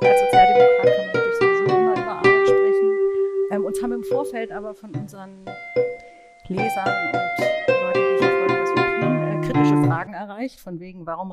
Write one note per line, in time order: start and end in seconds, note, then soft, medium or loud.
0.01 0.78 G3 medium
0.01 0.55 B4 medium
0.01 0.31 G5 loud
0.33 0.58 F#5 loud
0.55 0.83 B4 soft
0.60 0.86 F5 medium
0.83 1.11 B4 medium
0.83 1.13 D#5 medium
1.14 1.40 A#4 medium
1.41 1.67 G4 medium
1.66 2.42 D3 medium
1.66 1.95 F#4 medium
1.96 2.22 F4 medium
2.24 4.68 G4 loud
2.48 3.24 B4 medium
4.11 4.87 B4 medium
4.94 5.70 D3 medium
5.47 6.54 F5 soft
5.76 6.52 B4 medium
6.57 7.33 F3 medium
6.57 6.85 G5 medium
6.86 7.13 F5 medium
7.14 8.22 F5 medium
7.38 8.15 F4 medium
7.38 7.67 D#5 medium
7.68 8.76 C5 medium
7.95 9.03 G4 medium
8.20 8.96 C4 medium
8.20 8.47 F4 loud
8.49 8.75 F4 medium
8.77 9.85 F4 loud
9.01 9.54 D#3 medium
9.54 9.84 D3 medium
9.83 10.07 C3 medium